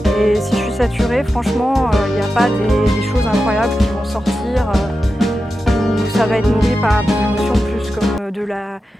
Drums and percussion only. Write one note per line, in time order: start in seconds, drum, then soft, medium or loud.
0.05 kick loud
0.05 snare loud
0.05 closed hi-hat medium
0.35 closed hi-hat medium
0.52 snare loud
0.52 closed hi-hat medium
0.82 kick medium
0.82 closed hi-hat medium
0.99 kick medium
0.99 snare loud
0.99 closed hi-hat medium
1.28 kick medium
1.28 closed hi-hat medium
1.46 snare loud
1.46 closed hi-hat medium
1.75 kick medium
1.75 closed hi-hat medium
1.92 kick loud
1.92 snare loud
1.92 crash medium
2.22 snare soft
2.22 closed hi-hat medium
2.30 closed hi-hat medium
2.39 snare loud
2.39 closed hi-hat medium
2.69 kick medium
2.69 closed hi-hat medium
2.86 kick medium
2.86 snare loud
2.86 closed hi-hat medium
3.16 kick medium
3.16 closed hi-hat medium
3.33 snare loud
3.33 closed hi-hat medium
3.63 closed hi-hat medium
3.71 closed hi-hat medium
3.80 kick loud
3.80 snare loud
3.80 closed hi-hat loud
4.10 closed hi-hat medium
4.26 snare loud
4.26 closed hi-hat medium
4.56 kick medium
4.56 closed hi-hat medium
4.74 kick medium
4.74 snare loud
4.74 closed hi-hat medium
5.03 kick medium
5.03 closed hi-hat medium
5.21 snare loud
5.21 closed hi-hat medium
5.50 closed hi-hat medium
5.59 closed hi-hat soft
5.67 kick loud
5.67 snare medium
5.67 closed hi-hat loud
5.97 snare soft
5.97 closed hi-hat medium
6.05 closed hi-hat medium
6.14 snare loud
6.14 closed hi-hat medium
6.44 kick medium
6.44 closed hi-hat medium
6.61 kick medium
6.61 snare loud
6.61 closed hi-hat medium
6.90 kick medium
6.90 closed hi-hat medium
7.08 snare loud
7.08 closed hi-hat medium
7.37 closed hi-hat medium
7.45 closed hi-hat medium
7.55 kick loud
7.55 snare loud
7.55 closed hi-hat loud
7.84 snare soft
7.84 closed hi-hat medium
7.92 closed hi-hat medium
8.01 snare loud
8.01 closed hi-hat medium